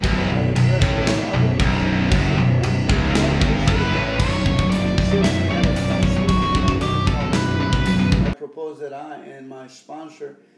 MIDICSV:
0, 0, Header, 1, 7, 480
1, 0, Start_track
1, 0, Key_signature, 2, "minor"
1, 0, Tempo, 522193
1, 31, Time_signature, 4, 2, 24, 8
1, 7660, End_track
2, 0, Start_track
2, 0, Title_t, "Lead electric guitar"
2, 0, Program_c, 0, 29
2, 3377, Note_on_c, 0, 71, 94
2, 3850, Note_on_c, 0, 73, 96
2, 3873, Note_off_c, 0, 71, 0
2, 4319, Note_off_c, 0, 73, 0
2, 4323, Note_on_c, 0, 74, 96
2, 4778, Note_off_c, 0, 74, 0
2, 4802, Note_on_c, 0, 76, 93
2, 5035, Note_off_c, 0, 76, 0
2, 5050, Note_on_c, 0, 74, 97
2, 5528, Note_off_c, 0, 74, 0
2, 5528, Note_on_c, 0, 73, 97
2, 5742, Note_off_c, 0, 73, 0
2, 5771, Note_on_c, 0, 66, 88
2, 6225, Note_off_c, 0, 66, 0
2, 6264, Note_on_c, 0, 67, 83
2, 6489, Note_off_c, 0, 67, 0
2, 6495, Note_on_c, 0, 69, 82
2, 6725, Note_off_c, 0, 69, 0
2, 6742, Note_on_c, 0, 71, 79
2, 6977, Note_off_c, 0, 71, 0
2, 6988, Note_on_c, 0, 71, 81
2, 7437, Note_off_c, 0, 71, 0
2, 7660, End_track
3, 0, Start_track
3, 0, Title_t, "Distorted electric guitar"
3, 0, Program_c, 1, 30
3, 30, Note_on_c, 1, 35, 115
3, 262, Note_off_c, 1, 35, 0
3, 271, Note_on_c, 1, 35, 69
3, 462, Note_off_c, 1, 35, 0
3, 515, Note_on_c, 1, 35, 76
3, 703, Note_off_c, 1, 35, 0
3, 748, Note_on_c, 1, 45, 116
3, 980, Note_off_c, 1, 45, 0
3, 1232, Note_on_c, 1, 35, 70
3, 1420, Note_off_c, 1, 35, 0
3, 1470, Note_on_c, 1, 35, 111
3, 1938, Note_off_c, 1, 35, 0
3, 1947, Note_on_c, 1, 42, 110
3, 2177, Note_off_c, 1, 42, 0
3, 2187, Note_on_c, 1, 35, 73
3, 2376, Note_off_c, 1, 35, 0
3, 2424, Note_on_c, 1, 35, 68
3, 2615, Note_off_c, 1, 35, 0
3, 2660, Note_on_c, 1, 37, 109
3, 3132, Note_off_c, 1, 37, 0
3, 3136, Note_on_c, 1, 43, 106
3, 3371, Note_off_c, 1, 43, 0
3, 3377, Note_on_c, 1, 42, 107
3, 3611, Note_off_c, 1, 42, 0
3, 3618, Note_on_c, 1, 45, 96
3, 3851, Note_off_c, 1, 45, 0
3, 3855, Note_on_c, 1, 35, 81
3, 3858, Note_on_c, 1, 42, 94
3, 3865, Note_on_c, 1, 47, 95
3, 3963, Note_off_c, 1, 35, 0
3, 3965, Note_off_c, 1, 42, 0
3, 3968, Note_off_c, 1, 47, 0
3, 3980, Note_on_c, 1, 42, 68
3, 3988, Note_on_c, 1, 35, 58
3, 4092, Note_off_c, 1, 42, 0
3, 4094, Note_off_c, 1, 35, 0
3, 4103, Note_on_c, 1, 42, 62
3, 4105, Note_on_c, 1, 35, 61
3, 4214, Note_off_c, 1, 42, 0
3, 4215, Note_off_c, 1, 35, 0
3, 4225, Note_on_c, 1, 42, 78
3, 4226, Note_on_c, 1, 35, 58
3, 4333, Note_off_c, 1, 35, 0
3, 4337, Note_off_c, 1, 42, 0
3, 4344, Note_on_c, 1, 35, 64
3, 4348, Note_on_c, 1, 42, 82
3, 4559, Note_off_c, 1, 35, 0
3, 4561, Note_off_c, 1, 42, 0
3, 4575, Note_on_c, 1, 42, 72
3, 4580, Note_on_c, 1, 35, 65
3, 4689, Note_off_c, 1, 42, 0
3, 4693, Note_off_c, 1, 35, 0
3, 4700, Note_on_c, 1, 42, 66
3, 4704, Note_on_c, 1, 35, 60
3, 4802, Note_off_c, 1, 35, 0
3, 4809, Note_off_c, 1, 42, 0
3, 4813, Note_on_c, 1, 35, 69
3, 4820, Note_on_c, 1, 42, 73
3, 5034, Note_off_c, 1, 35, 0
3, 5038, Note_off_c, 1, 42, 0
3, 5062, Note_on_c, 1, 42, 73
3, 5063, Note_on_c, 1, 35, 56
3, 5168, Note_off_c, 1, 42, 0
3, 5171, Note_off_c, 1, 35, 0
3, 5179, Note_on_c, 1, 42, 74
3, 5182, Note_on_c, 1, 35, 59
3, 5286, Note_off_c, 1, 35, 0
3, 5292, Note_off_c, 1, 42, 0
3, 5297, Note_on_c, 1, 35, 62
3, 5303, Note_on_c, 1, 42, 71
3, 5412, Note_off_c, 1, 42, 0
3, 5416, Note_off_c, 1, 35, 0
3, 5423, Note_on_c, 1, 42, 69
3, 5427, Note_on_c, 1, 35, 62
3, 5531, Note_off_c, 1, 42, 0
3, 5538, Note_off_c, 1, 35, 0
3, 5542, Note_on_c, 1, 42, 74
3, 5549, Note_on_c, 1, 35, 54
3, 5651, Note_off_c, 1, 42, 0
3, 5653, Note_off_c, 1, 35, 0
3, 5662, Note_on_c, 1, 42, 78
3, 5664, Note_on_c, 1, 35, 61
3, 5775, Note_off_c, 1, 35, 0
3, 5777, Note_off_c, 1, 42, 0
3, 5786, Note_on_c, 1, 35, 76
3, 5788, Note_on_c, 1, 42, 79
3, 5889, Note_off_c, 1, 42, 0
3, 5895, Note_off_c, 1, 35, 0
3, 5900, Note_on_c, 1, 42, 71
3, 5906, Note_on_c, 1, 35, 56
3, 6011, Note_off_c, 1, 42, 0
3, 6015, Note_off_c, 1, 35, 0
3, 6022, Note_on_c, 1, 42, 68
3, 6026, Note_on_c, 1, 35, 55
3, 6127, Note_off_c, 1, 42, 0
3, 6130, Note_off_c, 1, 35, 0
3, 6138, Note_on_c, 1, 42, 74
3, 6141, Note_on_c, 1, 35, 65
3, 6245, Note_off_c, 1, 35, 0
3, 6250, Note_off_c, 1, 42, 0
3, 6256, Note_on_c, 1, 35, 68
3, 6261, Note_on_c, 1, 42, 84
3, 6478, Note_off_c, 1, 35, 0
3, 6480, Note_off_c, 1, 42, 0
3, 6502, Note_on_c, 1, 42, 76
3, 6504, Note_on_c, 1, 35, 55
3, 6609, Note_off_c, 1, 42, 0
3, 6614, Note_off_c, 1, 35, 0
3, 6620, Note_on_c, 1, 42, 73
3, 6625, Note_on_c, 1, 35, 52
3, 6730, Note_off_c, 1, 35, 0
3, 6735, Note_off_c, 1, 42, 0
3, 6741, Note_on_c, 1, 35, 66
3, 6746, Note_on_c, 1, 42, 78
3, 6961, Note_off_c, 1, 35, 0
3, 6964, Note_off_c, 1, 42, 0
3, 6985, Note_on_c, 1, 42, 71
3, 6988, Note_on_c, 1, 35, 58
3, 7098, Note_off_c, 1, 42, 0
3, 7100, Note_off_c, 1, 35, 0
3, 7109, Note_on_c, 1, 42, 72
3, 7111, Note_on_c, 1, 35, 64
3, 7219, Note_off_c, 1, 35, 0
3, 7223, Note_off_c, 1, 42, 0
3, 7230, Note_on_c, 1, 35, 70
3, 7234, Note_on_c, 1, 42, 75
3, 7334, Note_off_c, 1, 42, 0
3, 7337, Note_off_c, 1, 35, 0
3, 7345, Note_on_c, 1, 42, 72
3, 7348, Note_on_c, 1, 35, 61
3, 7452, Note_off_c, 1, 42, 0
3, 7456, Note_off_c, 1, 35, 0
3, 7463, Note_on_c, 1, 42, 74
3, 7467, Note_on_c, 1, 35, 65
3, 7576, Note_off_c, 1, 42, 0
3, 7578, Note_off_c, 1, 35, 0
3, 7587, Note_on_c, 1, 42, 72
3, 7589, Note_on_c, 1, 35, 61
3, 7660, Note_off_c, 1, 35, 0
3, 7660, Note_off_c, 1, 42, 0
3, 7660, End_track
4, 0, Start_track
4, 0, Title_t, "Picked electric bass"
4, 0, Program_c, 2, 34
4, 33, Note_on_c, 2, 23, 99
4, 254, Note_off_c, 2, 23, 0
4, 270, Note_on_c, 2, 23, 81
4, 492, Note_off_c, 2, 23, 0
4, 508, Note_on_c, 2, 23, 78
4, 731, Note_off_c, 2, 23, 0
4, 751, Note_on_c, 2, 33, 98
4, 972, Note_off_c, 2, 33, 0
4, 1231, Note_on_c, 2, 23, 85
4, 1451, Note_off_c, 2, 23, 0
4, 1467, Note_on_c, 2, 23, 96
4, 1911, Note_off_c, 2, 23, 0
4, 1944, Note_on_c, 2, 30, 92
4, 2166, Note_off_c, 2, 30, 0
4, 2180, Note_on_c, 2, 23, 83
4, 2404, Note_off_c, 2, 23, 0
4, 2422, Note_on_c, 2, 23, 74
4, 2644, Note_off_c, 2, 23, 0
4, 2659, Note_on_c, 2, 25, 94
4, 3106, Note_off_c, 2, 25, 0
4, 3138, Note_on_c, 2, 31, 99
4, 3362, Note_off_c, 2, 31, 0
4, 3375, Note_on_c, 2, 30, 90
4, 3601, Note_off_c, 2, 30, 0
4, 3632, Note_on_c, 2, 33, 95
4, 3848, Note_off_c, 2, 33, 0
4, 3853, Note_on_c, 2, 23, 91
4, 4067, Note_off_c, 2, 23, 0
4, 4095, Note_on_c, 2, 23, 81
4, 4308, Note_off_c, 2, 23, 0
4, 4338, Note_on_c, 2, 30, 75
4, 4550, Note_off_c, 2, 30, 0
4, 4575, Note_on_c, 2, 23, 71
4, 4788, Note_off_c, 2, 23, 0
4, 4816, Note_on_c, 2, 23, 90
4, 5029, Note_off_c, 2, 23, 0
4, 5052, Note_on_c, 2, 23, 81
4, 5267, Note_off_c, 2, 23, 0
4, 5298, Note_on_c, 2, 23, 82
4, 5722, Note_off_c, 2, 23, 0
4, 5781, Note_on_c, 2, 23, 93
4, 5993, Note_off_c, 2, 23, 0
4, 6019, Note_on_c, 2, 23, 76
4, 6233, Note_off_c, 2, 23, 0
4, 6249, Note_on_c, 2, 23, 76
4, 6468, Note_off_c, 2, 23, 0
4, 6504, Note_on_c, 2, 23, 77
4, 6716, Note_off_c, 2, 23, 0
4, 6735, Note_on_c, 2, 23, 79
4, 6952, Note_off_c, 2, 23, 0
4, 6972, Note_on_c, 2, 23, 81
4, 7190, Note_off_c, 2, 23, 0
4, 7213, Note_on_c, 2, 23, 86
4, 7431, Note_off_c, 2, 23, 0
4, 7467, Note_on_c, 2, 33, 83
4, 7660, Note_off_c, 2, 33, 0
4, 7660, End_track
5, 0, Start_track
5, 0, Title_t, "Muted distorted electric guitar strokes"
5, 994, Note_on_c, 9, 29, 59
5, 1086, Note_off_c, 9, 29, 0
5, 7660, End_track
6, 0, Start_track
6, 0, Title_t, "Muted picked electric bass strokes"
6, 1000, Note_on_c, 9, 29, 40
6, 1092, Note_off_c, 9, 29, 0
6, 7660, End_track
7, 0, Start_track
7, 0, Title_t, "Drums"
7, 34, Note_on_c, 9, 36, 107
7, 36, Note_on_c, 9, 49, 62
7, 125, Note_off_c, 9, 36, 0
7, 128, Note_off_c, 9, 49, 0
7, 516, Note_on_c, 9, 49, 69
7, 608, Note_off_c, 9, 49, 0
7, 752, Note_on_c, 9, 36, 105
7, 844, Note_off_c, 9, 36, 0
7, 986, Note_on_c, 9, 38, 121
7, 986, Note_on_c, 9, 49, 65
7, 1078, Note_off_c, 9, 38, 0
7, 1078, Note_off_c, 9, 49, 0
7, 1467, Note_on_c, 9, 49, 62
7, 1468, Note_on_c, 9, 36, 105
7, 1559, Note_off_c, 9, 49, 0
7, 1560, Note_off_c, 9, 36, 0
7, 1944, Note_on_c, 9, 49, 60
7, 1946, Note_on_c, 9, 36, 112
7, 2036, Note_off_c, 9, 49, 0
7, 2037, Note_off_c, 9, 36, 0
7, 2421, Note_on_c, 9, 49, 61
7, 2513, Note_off_c, 9, 49, 0
7, 2661, Note_on_c, 9, 36, 108
7, 2753, Note_off_c, 9, 36, 0
7, 2899, Note_on_c, 9, 38, 113
7, 2899, Note_on_c, 9, 49, 66
7, 2991, Note_off_c, 9, 38, 0
7, 2991, Note_off_c, 9, 49, 0
7, 3139, Note_on_c, 9, 36, 102
7, 3231, Note_off_c, 9, 36, 0
7, 3378, Note_on_c, 9, 49, 65
7, 3379, Note_on_c, 9, 36, 102
7, 3470, Note_off_c, 9, 49, 0
7, 3471, Note_off_c, 9, 36, 0
7, 3855, Note_on_c, 9, 57, 99
7, 3858, Note_on_c, 9, 36, 106
7, 3947, Note_off_c, 9, 57, 0
7, 3950, Note_off_c, 9, 36, 0
7, 4098, Note_on_c, 9, 36, 81
7, 4190, Note_off_c, 9, 36, 0
7, 4218, Note_on_c, 9, 36, 72
7, 4310, Note_off_c, 9, 36, 0
7, 4337, Note_on_c, 9, 46, 54
7, 4429, Note_off_c, 9, 46, 0
7, 4578, Note_on_c, 9, 36, 83
7, 4670, Note_off_c, 9, 36, 0
7, 4819, Note_on_c, 9, 38, 109
7, 4819, Note_on_c, 9, 46, 52
7, 4911, Note_off_c, 9, 38, 0
7, 4911, Note_off_c, 9, 46, 0
7, 5180, Note_on_c, 9, 36, 82
7, 5272, Note_off_c, 9, 36, 0
7, 5297, Note_on_c, 9, 46, 50
7, 5389, Note_off_c, 9, 46, 0
7, 5540, Note_on_c, 9, 36, 73
7, 5632, Note_off_c, 9, 36, 0
7, 5779, Note_on_c, 9, 46, 50
7, 5780, Note_on_c, 9, 36, 101
7, 5871, Note_off_c, 9, 46, 0
7, 5872, Note_off_c, 9, 36, 0
7, 6019, Note_on_c, 9, 36, 79
7, 6111, Note_off_c, 9, 36, 0
7, 6140, Note_on_c, 9, 36, 76
7, 6232, Note_off_c, 9, 36, 0
7, 6260, Note_on_c, 9, 46, 47
7, 6352, Note_off_c, 9, 46, 0
7, 6501, Note_on_c, 9, 36, 83
7, 6593, Note_off_c, 9, 36, 0
7, 6740, Note_on_c, 9, 38, 98
7, 6740, Note_on_c, 9, 46, 53
7, 6832, Note_off_c, 9, 38, 0
7, 6832, Note_off_c, 9, 46, 0
7, 7103, Note_on_c, 9, 36, 82
7, 7195, Note_off_c, 9, 36, 0
7, 7222, Note_on_c, 9, 46, 52
7, 7314, Note_off_c, 9, 46, 0
7, 7465, Note_on_c, 9, 36, 78
7, 7557, Note_off_c, 9, 36, 0
7, 7660, End_track
0, 0, End_of_file